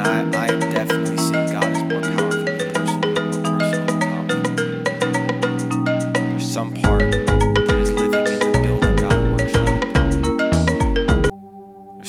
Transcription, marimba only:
0.04 0.45 E3 medium
0.04 0.45 A#3 medium
0.04 0.45 C#4 medium
0.04 0.45 E4 loud
0.48 0.62 E3 medium
0.48 0.62 A#3 medium
0.48 0.62 C#4 medium
0.48 0.62 E4 medium
0.89 1.06 E3 medium
0.89 1.06 A#3 medium
0.89 1.06 C#4 medium
0.89 1.06 E4 medium
1.18 1.34 E3 medium
1.18 1.34 A#3 medium
1.18 1.34 C#4 medium
1.18 1.34 E4 loud
1.61 1.75 E3 medium
1.61 1.76 A#3 medium
1.61 1.76 C#4 medium
1.61 1.76 E4 medium
2.02 2.19 E3 medium
2.02 2.19 G#3 medium
2.02 2.19 B3 medium
2.02 2.19 D#4 medium
2.75 2.89 E3 medium
2.75 2.89 G#3 medium
2.75 2.89 B3 medium
2.75 2.89 D#4 medium
3.16 3.32 E3 medium
3.16 3.32 G#3 medium
3.16 3.32 B3 medium
3.16 3.33 D#4 medium
3.44 3.61 E3 medium
3.44 3.61 G#3 medium
3.44 3.61 B3 medium
3.44 3.61 D#4 loud
3.88 4.02 E3 medium
3.88 4.02 G#3 medium
3.88 4.02 B3 medium
3.88 4.02 D#4 medium
4.29 4.45 B2 medium
4.29 4.46 F#3 medium
4.29 4.46 A#3 medium
4.29 4.46 C#4 medium
4.29 4.46 D#4 medium
5.01 5.15 B2 medium
5.01 5.15 F#3 medium
5.01 5.15 A#3 medium
5.01 5.15 C#4 medium
5.01 5.15 D#4 medium
5.42 5.59 B2 medium
5.42 5.59 F#3 medium
5.42 5.59 A#3 medium
5.42 5.59 C#4 medium
5.42 5.59 D#4 medium
5.70 5.87 B2 medium
5.70 5.87 F#3 medium
5.70 5.87 A#3 medium
5.70 5.87 C#4 medium
5.70 5.87 D#4 loud
6.14 6.27 B2 medium
6.14 6.27 F#3 medium
6.14 6.27 A#3 medium
6.14 6.27 C#4 medium
6.14 6.27 D#4 medium
6.84 7.24 G#3 medium
6.84 7.24 B3 medium
6.84 7.24 D#4 medium
6.84 7.24 G#4 loud
7.28 7.42 G#3 medium
7.28 7.42 B3 medium
7.28 7.42 D#4 medium
7.28 7.42 G#4 medium
7.69 7.85 G#3 medium
7.69 7.85 B3 medium
7.69 7.85 D#4 medium
7.69 7.85 G#4 medium
7.97 8.13 G#3 medium
7.97 8.14 B3 medium
7.97 8.14 D#4 medium
7.97 8.14 G#4 loud
8.41 8.55 G#3 medium
8.41 8.55 B3 medium
8.41 8.55 D#4 medium
8.41 8.55 G#4 medium
8.82 8.98 G#3 medium
8.82 8.98 B3 medium
8.82 8.99 D#4 medium
8.82 8.99 G#4 medium
9.10 9.50 A#3 loud
9.10 9.50 C#4 medium
9.10 9.50 E4 medium
9.10 9.51 A#4 loud
9.54 9.68 A#3 medium
9.54 9.68 C#4 medium
9.54 9.68 E4 medium
9.54 9.68 A#4 medium
9.95 10.11 A#3 medium
9.95 10.12 C#4 medium
9.95 10.12 E4 medium
9.95 10.12 A#4 medium
10.23 10.40 A#3 medium
10.23 10.40 C#4 medium
10.23 10.40 E4 medium
10.23 10.40 A#4 loud
10.67 10.81 A#3 medium
10.67 10.81 C#4 medium
10.67 10.81 E4 medium
10.67 10.81 A#4 medium
11.08 11.25 B3 medium
11.08 11.25 D#4 medium
11.08 11.25 E4 medium
11.08 11.25 G#4 medium

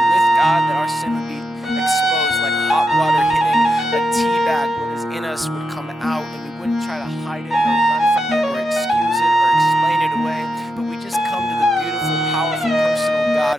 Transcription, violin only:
0.00 0.98 A#5 medium
1.65 2.72 F#5 loud
2.70 2.89 G#5 medium
2.89 3.03 A#5 medium
3.04 3.19 A#5 medium
3.18 3.31 G#5 medium
3.30 3.43 A#5 medium
3.41 3.55 G#5 medium
3.53 3.67 A#5 medium
3.65 3.80 G#5 medium
3.79 3.94 F#5 medium
3.92 5.00 A#4 medium
7.51 7.68 G#5 medium
7.51 7.55 A#5 medium
7.66 8.00 A#5 medium
8.00 8.19 G#5 medium
8.17 8.33 F#5 medium
8.32 8.45 D#5 medium
8.43 8.56 C#5 medium
8.54 8.65 D#5 medium
8.65 8.78 D#5 medium
8.77 8.91 F#5 medium
8.89 9.04 G#5 medium
9.02 9.17 A5 medium
9.17 10.55 A#5 medium
11.13 11.64 G#5 medium
11.62 12.55 F#5 medium
12.54 12.97 D#5 medium
12.98 13.53 D#5 medium

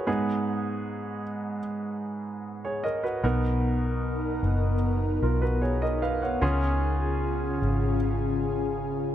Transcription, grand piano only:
0.00 0.25 C#5 soft
0.07 1.22 G#2 medium
0.07 1.57 B3 medium
0.07 1.58 D#4 medium
0.07 1.58 G#4 medium
2.65 2.84 G#4 soft
2.65 2.83 C#5 soft
2.84 3.03 A#4 soft
2.84 3.03 D#5 medium
3.03 3.41 F#4 soft
3.03 3.41 B4 soft
3.23 4.39 B2 medium
3.23 4.75 B3 medium
3.23 4.75 D#4 medium
3.23 4.75 A#4 medium
5.23 5.42 F4 soft
5.23 5.41 A#4 soft
5.42 5.61 F#4 soft
5.42 5.61 B4 soft
5.62 5.81 G#4 soft
5.62 5.81 C#5 medium
5.82 6.01 A#4 soft
5.82 6.01 D#5 medium
6.02 6.21 B4 soft
6.02 6.21 F5 medium
6.22 6.60 C#5 soft
6.22 6.60 F#5 soft
6.41 7.58 C#3 medium
6.41 7.94 C#4 medium
6.41 7.95 F4 medium
6.41 7.95 G#4 medium

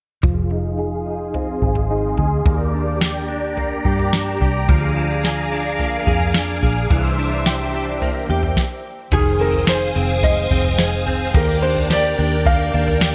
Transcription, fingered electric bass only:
0.23 1.58 F1 medium
1.62 2.15 G#1 medium
2.18 2.44 D2 medium
2.46 3.81 D#2 medium
3.85 4.38 G2 medium
4.41 4.67 C2 medium
4.69 6.03 D2 medium
6.07 6.60 F2 medium
6.63 6.89 A#1 medium
6.91 8.25 C2 medium
8.29 8.56 E2 medium
9.12 9.92 F1 medium
9.96 10.49 F1 medium
10.51 11.30 F1 medium
11.34 12.14 D#2 loud
12.19 12.71 D#2 medium
12.74 13.15 D#2 medium

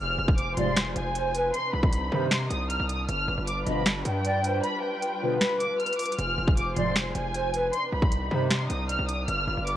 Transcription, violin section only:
0.00 0.36 F6 loud
0.38 0.54 D6 medium
0.57 0.93 C6 medium
0.96 1.50 G#5 medium
1.54 1.71 C6 loud
1.73 2.28 B5 medium
2.32 2.48 C6 medium
2.50 2.67 D#6 medium
2.71 2.87 F6 medium
2.89 3.06 D#6 medium
3.08 3.45 F6 loud
3.47 3.64 D6 medium
3.67 4.03 B5 medium
4.05 4.60 G5 medium
4.63 4.80 B5 loud
4.82 5.37 G5 medium
5.41 5.58 B5 medium
5.60 5.77 D6 medium
5.80 5.97 F6 medium
5.99 6.16 D6 medium
6.19 6.55 F6 loud
6.57 6.74 D6 medium
6.76 7.13 C6 medium
7.15 7.70 G#5 medium
7.73 7.90 C6 loud
7.93 8.47 B5 medium
8.51 8.68 C6 medium
8.70 8.87 D#6 medium
8.90 9.06 F6 loud
9.09 9.25 D#6 medium
9.28 9.64 F6 loud
9.67 9.76 D6 medium

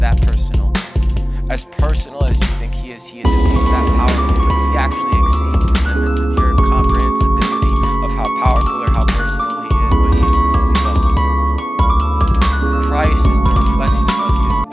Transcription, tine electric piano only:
3.24 5.91 B3 medium
3.24 5.92 C#4 medium
3.24 5.92 E4 medium
3.24 5.92 G#4 medium
5.95 6.58 B3 medium
5.95 6.57 C#4 soft
5.95 6.58 E4 soft
5.95 6.58 G#4 medium
6.57 9.87 A3 medium
6.57 9.87 C#4 medium
6.57 9.88 F#4 medium
6.57 9.88 G#4 medium
9.90 12.58 B3 medium
9.90 12.58 C#4 medium
9.90 12.59 E4 medium
9.90 12.59 G#4 medium
12.62 13.24 B3 medium
12.62 13.23 C#4 soft
12.62 13.25 E4 soft
12.62 13.25 G#4 medium
13.24 14.64 G#3 medium
13.24 14.64 A3 medium
13.24 14.64 C#4 medium
13.24 14.64 F#4 medium

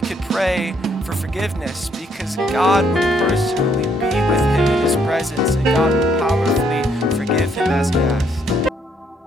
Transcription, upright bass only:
2.20 2.47 G#2 medium
2.48 2.74 G2 medium
2.75 3.02 F2 medium
3.02 3.29 D#2 medium
3.29 3.45 G#1 medium
3.47 muted upright bass stroke soft
3.57 3.83 C2 medium
3.84 4.00 A#1 medium
4.01 muted upright bass stroke soft
4.11 4.38 G#1 medium
4.38 4.65 C#2 medium
4.66 4.92 D#2 medium
4.93 5.09 G#1 medium
5.10 muted upright bass stroke soft
5.20 5.47 A#1 medium
5.48 5.74 C2 medium
5.75 6.01 D2 medium
6.02 6.29 E2 medium
6.29 6.56 G2 medium
6.57 6.83 B2 medium
6.84 7.10 A#2 medium
7.11 7.37 G#2 medium
7.38 7.54 F#2 medium
7.55 muted upright bass stroke soft
7.66 7.92 F2 loud
7.93 8.19 C#2 medium
8.20 8.47 D#2 medium
8.47 8.63 A#1 medium

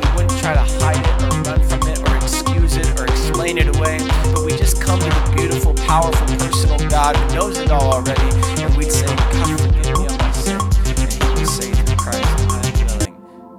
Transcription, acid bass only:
0.04 0.11 C3 loud
0.29 0.41 C4 medium
0.43 0.53 D#3 loud
0.55 0.62 C3 medium
0.80 0.88 C3 loud
0.94 1.00 C3 loud
1.19 1.29 C4 medium
1.31 1.42 D#3 loud
1.45 1.51 C3 medium
1.70 1.77 C3 loud
1.82 1.89 C3 medium
2.07 2.12 D#3 loud
2.21 2.27 C3 medium
2.33 2.40 D#4 loud
2.46 2.53 C4 loud
2.72 2.78 C3 loud
2.83 2.91 C3 loud
3.09 3.20 C4 medium
3.23 3.32 D#3 loud
3.34 3.42 C3 medium
3.60 3.67 C3 loud
3.73 3.80 C3 loud
3.99 4.09 C4 medium
4.11 4.22 D#3 loud
4.24 4.31 C3 medium
4.50 4.56 C3 loud
4.61 4.69 C3 loud
4.87 4.98 C4 medium
5.01 5.10 D#3 loud
5.12 5.20 C3 medium
5.38 5.45 C3 loud
5.52 5.58 C3 loud
5.77 5.87 C4 medium
5.89 6.00 D#3 loud
6.02 6.09 C3 medium
6.28 6.34 C3 loud
6.39 6.47 C3 loud
6.65 6.76 C4 medium
6.79 6.88 D#3 loud
6.90 6.98 C3 medium
7.16 7.23 C3 loud
7.29 7.36 C3 loud
7.55 7.65 C4 medium
7.67 7.78 D#3 loud
7.80 7.87 C3 medium
8.06 8.12 C3 loud
8.17 8.25 C3 loud
8.43 8.54 C4 medium
8.57 8.66 D#3 loud
8.68 8.76 C3 medium
8.94 9.01 C3 loud
9.07 9.14 C3 loud
9.33 9.43 C4 medium
9.45 9.56 D#3 loud
9.58 9.65 C3 medium
9.84 9.97 C3 loud
9.95 10.03 G3 medium
10.09 10.16 C4 medium
10.21 10.28 C3 loud
10.34 10.41 C3 medium
10.46 10.57 G3 loud
10.85 10.92 C3 loud
10.97 11.04 C3 loud
11.22 11.34 C4 medium
11.36 11.46 D#3 loud
11.48 11.55 C3 medium
11.73 11.81 C3 loud
11.87 11.93 C3 loud
12.12 12.22 C4 medium
12.24 12.35 D#3 loud
12.38 12.44 C3 medium
12.63 12.70 C3 loud
12.75 12.82 C3 loud
13.00 13.05 C4 medium

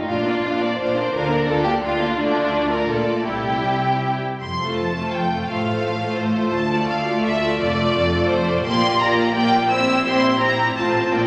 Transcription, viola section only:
0.09 0.25 D4 soft
0.09 0.25 F4 soft
0.27 0.44 A#3 soft
0.27 0.44 D4 soft
0.44 0.60 D4 soft
0.44 0.62 F4 soft
0.62 0.79 A#3 soft
0.62 0.78 D4 soft
0.79 0.95 D4 soft
0.79 0.96 F4 soft
0.96 1.14 A#3 soft
0.96 1.12 D4 soft
1.14 1.30 D4 soft
1.14 1.30 F4 soft
1.30 1.48 A#3 soft
1.30 1.47 D4 soft
1.49 1.65 D4 soft
1.49 1.66 F4 soft
1.66 1.83 A#3 soft
1.66 1.82 D4 soft
1.83 2.00 D4 soft
1.83 2.00 F4 soft
2.01 2.18 A#3 soft
2.01 2.19 D4 soft
2.18 2.85 A3 soft
2.18 2.85 F4 soft
2.90 3.08 A#3 soft
2.90 3.26 F4 soft
3.08 3.27 A3 soft
3.28 4.23 G3 soft
3.28 4.21 E4 soft
4.60 4.95 A3 soft
4.60 4.95 F4 soft
4.96 5.31 A3 soft
4.96 5.30 F4 soft
5.32 5.49 A3 soft
5.32 5.48 F4 soft
5.50 5.66 A3 soft
5.50 5.66 F4 soft
5.67 6.00 A3 soft
5.67 6.00 F4 soft
6.01 6.35 A3 soft
6.01 6.35 F4 soft
6.36 6.54 A3 soft
6.36 6.53 F4 soft
6.71 7.06 A3 soft
6.71 7.06 F4 soft
7.07 7.42 A3 soft
7.07 7.41 F4 soft
7.43 7.59 A3 soft
7.43 7.59 F4 soft
7.60 7.77 A3 soft
7.60 7.77 F4 soft
7.78 8.12 A3 soft
7.78 8.12 F4 soft
8.13 8.47 A3 soft
8.13 8.47 F4 soft
8.48 8.65 A3 soft
8.48 8.65 F4 soft
8.67 8.98 A#3 medium
8.67 8.98 F4 soft
9.01 9.35 A#3 medium
9.01 9.35 F4 medium
9.36 9.70 A#3 medium
9.36 9.70 F4 soft
9.71 10.05 C4 medium
9.71 10.05 E4 soft
10.06 10.41 C4 medium
10.06 10.40 E4 medium
10.42 10.76 C4 soft
10.42 10.76 E4 soft
10.78 11.12 C4 soft
10.78 11.11 F4 soft
11.12 11.27 A#3 soft
11.12 11.27 F4 soft

